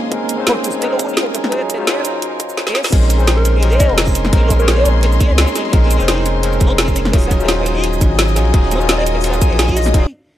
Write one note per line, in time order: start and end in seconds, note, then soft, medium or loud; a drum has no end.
0.00 0.11 G#3 medium
0.00 1.48 A#3 medium
0.00 1.54 A#3 medium
0.00 0.11 C4 medium
0.00 0.12 C#4 medium
0.00 0.12 D#4 medium
0.00 0.13 A#4 loud
0.00 0.11 C#5 loud
0.00 1.48 D#5 medium
0.00 2.89 F5 medium
0.00 2.89 G#5 medium
0.00 1.48 C6 medium
0.11 0.35 G#3 medium
0.11 0.36 C4 medium
0.11 0.36 C#4 medium
0.11 0.37 D#4 medium
0.11 0.37 A#4 medium
0.11 kick loud
0.11 closed hi-hat medium
0.29 closed hi-hat medium
0.29 shaker medium
0.36 0.78 G#3 medium
0.36 0.79 C4 medium
0.36 0.80 C#4 medium
0.36 0.81 D#4 medium
0.41 0.81 C5 loud
0.47 snare loud
0.47 closed hi-hat medium
0.64 closed hi-hat medium
0.64 shaker medium
0.79 1.49 G#3 loud
0.79 1.50 C4 medium
0.79 1.50 C#4 medium
0.79 1.51 D#4 medium
0.79 closed hi-hat medium
0.84 1.51 A#4 loud
0.99 kick loud
0.99 closed hi-hat medium
0.99 shaker medium
1.09 shaker soft
1.17 snare loud
1.17 closed hi-hat medium
1.26 kick medium
1.35 closed hi-hat medium
1.35 shaker medium
1.44 snare medium
1.51 1.75 F#3 medium
1.51 1.76 C#4 medium
1.51 1.77 D#4 medium
1.51 2.91 D#4 medium
1.51 1.77 F4 medium
1.51 1.77 G#4 loud
1.51 2.91 A#4 medium
1.51 kick loud
1.51 closed hi-hat medium
1.70 kick medium
1.70 closed hi-hat medium
1.70 shaker medium
1.77 2.56 F#3 loud
1.77 2.57 C#4 medium
1.77 2.57 D#4 medium
1.77 2.58 F4 medium
1.81 2.59 C5 loud
1.87 snare loud
1.87 closed hi-hat medium
2.05 closed hi-hat medium
2.05 shaker medium
2.22 closed hi-hat medium
2.40 kick loud
2.40 closed hi-hat medium
2.40 shaker medium
2.49 shaker soft
2.57 snare medium
2.67 snare medium
2.75 snare medium
2.84 snare medium
2.91 3.79 A#1 loud
2.91 3.16 G#3 medium
2.91 3.17 C4 medium
2.91 3.17 C#4 medium
2.91 3.17 D#4 medium
2.91 3.18 A#4 medium
2.91 7.09 D#5 medium
2.91 7.09 G#5 medium
2.91 7.09 C6 medium
2.91 kick loud
2.91 closed hi-hat medium
2.91 crash loud
2.91 ride medium
3.02 snare soft
3.10 closed hi-hat medium
3.10 ride medium
3.10 shaker medium
3.17 3.59 G#3 medium
3.17 3.60 C4 medium
3.17 3.61 C#4 medium
3.17 3.61 D#4 medium
3.17 shaker soft
3.22 3.62 C5 loud
3.27 snare loud
3.27 closed hi-hat medium
3.27 ride medium
3.37 3.58 A#4 medium
3.37 ride soft
3.45 closed hi-hat medium
3.45 ride medium
3.45 shaker medium
3.60 4.30 G#3 medium
3.60 4.30 C4 medium
3.60 4.31 C#4 medium
3.60 4.31 D#4 medium
3.60 closed hi-hat medium
3.60 ride medium
3.65 4.32 A#4 loud
3.72 ride soft
3.72 shaker soft
3.79 4.07 D#5 medium
3.79 kick loud
3.79 closed hi-hat medium
3.79 ride medium
3.79 shaker medium
3.89 4.32 F1 medium
3.89 ride soft
3.97 snare loud
3.97 closed hi-hat loud
3.97 ride medium
4.07 kick medium
4.07 shaker soft
4.15 closed hi-hat medium
4.15 ride medium
4.15 shaker medium
4.25 snare medium
4.32 4.84 A#1 loud
4.32 4.56 G#3 loud
4.32 4.57 C4 medium
4.32 4.57 C#4 medium
4.32 4.58 D#4 medium
4.32 4.58 A#4 loud
4.32 kick loud
4.32 closed hi-hat medium
4.32 ride medium
4.50 kick medium
4.50 closed hi-hat medium
4.50 ride medium
4.50 shaker medium
4.57 5.70 G#3 loud
4.57 5.71 A#3 medium
4.57 5.71 C#4 medium
4.57 5.72 D#4 medium
4.57 4.75 A#4 medium
4.57 shaker soft
4.62 5.72 C#5 loud
4.68 snare loud
4.68 closed hi-hat medium
4.68 ride medium
4.77 5.26 C#5 medium
4.77 snare soft
4.85 5.19 A#1 loud
4.85 closed hi-hat medium
4.85 ride medium
4.85 shaker medium
5.03 closed hi-hat medium
5.03 ride medium
5.12 shaker soft
5.20 kick loud
5.20 closed hi-hat medium
5.20 ride medium
5.20 shaker medium
5.30 5.46 C#2 loud
5.38 snare loud
5.38 closed hi-hat medium
5.38 ride medium
5.47 shaker soft
5.55 snare soft
5.55 closed hi-hat medium
5.55 ride medium
5.55 shaker medium
5.65 ride soft
5.72 5.99 A#1 loud
5.72 5.97 G#3 medium
5.72 5.98 C4 medium
5.72 5.98 C#4 medium
5.72 5.98 D#4 medium
5.72 5.99 A#4 medium
5.72 kick loud
5.72 closed hi-hat medium
5.72 ride medium
5.83 snare soft
5.91 closed hi-hat medium
5.91 ride medium
5.91 shaker medium
5.98 7.12 F1 medium
5.98 6.40 G#3 loud
5.98 6.41 C4 medium
5.98 6.41 C#4 medium
5.98 6.42 D#4 medium
5.98 shaker soft
6.03 6.43 C5 loud
6.08 snare loud
6.08 closed hi-hat medium
6.08 ride medium
6.18 ride soft
6.26 closed hi-hat medium
6.26 ride medium
6.26 shaker medium
6.41 7.10 G#3 medium
6.41 7.11 C4 medium
6.41 7.12 C#4 medium
6.41 7.12 D#4 medium
6.41 closed hi-hat medium
6.41 ride medium
6.46 7.13 A#4 loud
6.53 ride soft
6.53 shaker soft
6.60 kick loud
6.60 closed hi-hat medium
6.60 ride medium
6.60 shaker medium
6.70 ride soft
6.78 snare loud
6.78 closed hi-hat medium
6.78 ride medium
6.88 kick medium
6.88 shaker soft
6.96 closed hi-hat medium
6.96 ride medium
6.96 shaker medium
7.05 snare medium
7.12 8.00 D#1 medium
7.12 7.37 F#3 loud
7.12 7.38 C#4 medium
7.12 7.38 D#4 medium
7.12 7.39 F4 medium
7.12 7.39 G#4 loud
7.12 10.07 D#5 medium
7.12 10.07 G#5 medium
7.12 10.07 D#6 medium
7.12 kick loud
7.12 closed hi-hat medium
7.12 ride medium
7.31 kick medium
7.31 closed hi-hat medium
7.31 ride medium
7.31 shaker medium
7.38 8.34 F#3 loud
7.38 8.34 C#4 medium
7.38 8.35 D#4 medium
7.38 8.35 F4 medium
7.38 shaker soft
7.43 8.36 C5 loud
7.48 snare loud
7.48 closed hi-hat medium
7.48 ride medium
7.58 snare soft
7.66 closed hi-hat medium
7.66 ride medium
7.66 shaker medium
7.84 closed hi-hat medium
7.84 ride medium
7.93 shaker soft
8.01 8.38 G#1 loud
8.01 kick loud
8.01 closed hi-hat medium
8.01 ride medium
8.01 shaker medium
8.19 snare loud
8.19 closed hi-hat medium
8.19 ride medium
8.28 shaker soft
8.35 8.52 A#1 loud
8.35 8.51 F#3 medium
8.35 8.52 C#4 medium
8.35 8.52 D#4 medium
8.35 8.52 F4 medium
8.35 8.52 G#4 medium
8.35 snare soft
8.35 closed hi-hat medium
8.35 ride medium
8.35 shaker medium
8.45 ride soft
8.53 9.40 D#1 loud
8.53 8.77 F#3 medium
8.53 8.78 C#4 medium
8.53 8.79 D#4 medium
8.53 8.79 F4 medium
8.53 8.79 G#4 medium
8.53 kick loud
8.53 closed hi-hat medium
8.53 ride medium
8.63 snare soft
8.71 closed hi-hat medium
8.71 ride medium
8.71 shaker medium
8.78 9.20 F#3 medium
8.78 9.21 C#4 medium
8.78 9.22 D#4 medium
8.78 9.23 F4 medium
8.78 shaker soft
8.83 9.23 A#4 loud
8.89 snare loud
8.89 closed hi-hat medium
8.89 ride medium
8.98 9.19 D#5 medium
8.98 ride soft
9.06 closed hi-hat medium
9.06 ride medium
9.06 shaker medium
9.22 9.91 F#3 loud
9.22 9.92 C#4 medium
9.22 9.92 D#4 medium
9.22 9.93 F4 medium
9.22 closed hi-hat medium
9.22 ride medium
9.26 9.93 G#4 loud
9.33 ride soft
9.33 shaker soft
9.42 9.69 G#5 medium
9.42 kick loud
9.42 closed hi-hat medium
9.42 ride medium
9.42 shaker medium
9.51 9.93 A#1 medium
9.51 ride soft
9.59 snare loud
9.59 closed hi-hat medium
9.59 ride medium
9.68 kick medium
9.68 shaker soft
9.77 9.98 D#5 loud
9.77 closed hi-hat medium
9.77 ride medium
9.77 shaker medium
9.86 snare medium
9.93 10.07 D#1 loud
9.93 10.07 F#3 medium
9.93 10.07 C#4 medium
9.93 10.07 D#4 medium
9.93 10.07 F4 medium
9.93 10.07 G#4 loud
9.93 kick loud
9.93 closed hi-hat medium
9.93 ride medium